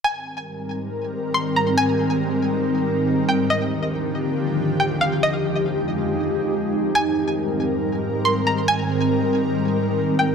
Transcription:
0.04 G#2 D#3 G3 C4 A#4 G#5
1.34 C6
1.56 A#5
1.78 G#5
3.29 G5
3.50 D#2 D3 F3 G4 D#5
4.80 G5
5.01 F5
5.23 F2 G#3 D#4 D#5
6.95 G#2 D#3 G3 C4 A#4 G#5
8.25 C6
8.47 A#5
8.68 G#5
10.19 G5

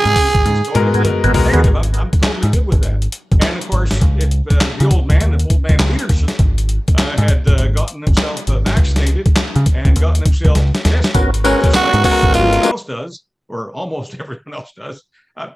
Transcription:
Already playing: G#4
0.05 G#2, closed hi-hat
0.16 kick, open hi-hat, tambourine
0.35 G#1, kick, closed hi-hat
0.46 G#2, closed hi-hat, high tom
0.65 closed hi-hat
0.75 G#2 G#3 B3 F#4 A#4, closed hi-hat, mid tom
0.94 G#2 B3 F#4 G#4 A#4, closed hi-hat
1.05 closed hi-hat, mid tom
1.24 G#1 B3 F#4 G#4 A#4, closed hi-hat, mid tom
1.34 B1 G#3 B3 F#4 A#4, floor tom, open hi-hat
1.53 D#2 B3 F#4 G#4 A#4, closed hi-hat, floor tom
1.64 G#1, kick, closed hi-hat
1.83 closed hi-hat
1.94 closed hi-hat
2.13 kick, closed hi-hat
2.23 muted picked electric bass stroke, snare, clap, closed hi-hat
2.43 G#2, closed hi-hat
2.53 kick, closed hi-hat
2.72 G#1, kick, closed hi-hat
2.83 G#1, closed hi-hat
3.02 closed hi-hat
3.12 closed hi-hat
3.32 F#1, kick, closed hi-hat
3.42 snare, clap, closed hi-hat
3.61 closed hi-hat
3.72 G#1, closed hi-hat
3.91 G#1, snare, closed hi-hat
4.01 C#2, kick, closed hi-hat
4.21 closed hi-hat
4.31 closed hi-hat
4.50 kick, closed hi-hat
4.61 muted picked electric bass stroke, snare, clap, closed hi-hat
4.80 C#3, closed hi-hat
4.91 kick, closed hi-hat
5.10 C#2, kick, closed hi-hat
5.21 D#2, closed hi-hat
5.39 closed hi-hat
5.50 kick, closed hi-hat
5.69 C#2, kick, closed hi-hat
5.79 C#2, snare, clap, closed hi-hat
5.99 closed hi-hat
6.09 D#2, kick, closed hi-hat
6.28 snare, closed hi-hat
6.39 G#1, kick, closed hi-hat
6.58 closed hi-hat
6.69 closed hi-hat
6.88 kick, closed hi-hat
6.99 muted picked electric bass stroke, snare, clap, closed hi-hat
7.18 G#2, closed hi-hat
7.28 kick, closed hi-hat
7.47 G#1, kick, closed hi-hat
7.58 G#1, closed hi-hat
7.77 closed hi-hat
7.88 closed hi-hat
8.07 F#1, kick, closed hi-hat
8.17 snare, clap, closed hi-hat
8.37 closed hi-hat
8.47 G#1, closed hi-hat
8.66 G#1, snare, closed hi-hat
8.77 C#2, kick, closed hi-hat
8.96 snare, closed hi-hat
9.07 closed hi-hat
9.26 kick, closed hi-hat
9.36 muted picked electric bass stroke, snare, clap, closed hi-hat
9.56 C#3, closed hi-hat
9.66 kick, closed hi-hat
9.85 C#2, kick, closed hi-hat
9.96 D#2, closed hi-hat
10.15 closed hi-hat
10.26 kick, closed hi-hat
10.45 C#2, kick, closed hi-hat
10.55 C#2, snare, closed hi-hat
10.75 snare, closed hi-hat
10.85 D#2, snare, closed hi-hat
11.04 snare, closed hi-hat
11.14 G#1 B3 C#4 F#4 A#4, kick, closed hi-hat, tambourine
11.34 closed hi-hat
11.44 G#3 B3 C#4 F#4 A#4, closed hi-hat, tambourine
11.64 kick, closed hi-hat
11.74 F#4, muted picked electric bass stroke, snare, clap, closed hi-hat, tambourine
11.93 G#2, closed hi-hat
12.04 G#3 B3 C#4 F#4 A4, kick, open hi-hat, tambourine
12.11 A#4
12.23 G#1, kick, closed hi-hat
12.34 G#1 F4, closed hi-hat, tambourine
12.53 closed hi-hat
12.63 G#3 B3 C#4 F#4 A#4, closed hi-hat, tambourine

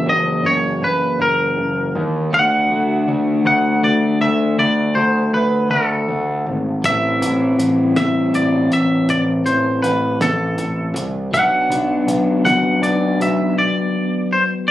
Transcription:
Already playing: E3 A#3 C#4 F#4
0.06 F#1 D#5
0.43 F#1 C#5
0.82 F#1 B4
1.19 F#1 A#4
1.57 F#1
1.95 D#2
2.31 D2 A3 D4 F#4 F#5
2.71 D2
3.08 D2
3.45 D2 F#5
3.83 D2 D5
4.21 D2 E5
4.58 D2 D5
4.95 D2 C5
5.33 D2 B4
5.70 D2 A4
6.08 D2
6.46 G#1
6.82 A1 E3 C4 E4 E5, kick, closed hi-hat
7.21 A1, closed hi-hat
7.59 A1, closed hi-hat
7.96 A1 E5, snare, closed hi-hat
8.33 A1 D5, closed hi-hat
8.71 A1 E5, closed hi-hat
9.09 A1 D5, kick, closed hi-hat
9.45 A1 C5, closed hi-hat
9.82 A1 B4, closed hi-hat
10.20 A1 A4, snare, closed hi-hat
10.58 A1, closed hi-hat
10.95 C2, closed hi-hat
11.31 B1 F#3 B3 D4 F#5, kick, closed hi-hat
11.70 B1, closed hi-hat
12.07 B1, closed hi-hat
12.45 B1 F#5, snare, closed hi-hat
12.82 B1 D5, closed hi-hat
13.20 B1 E5, closed hi-hat
13.58 D5
14.33 C5

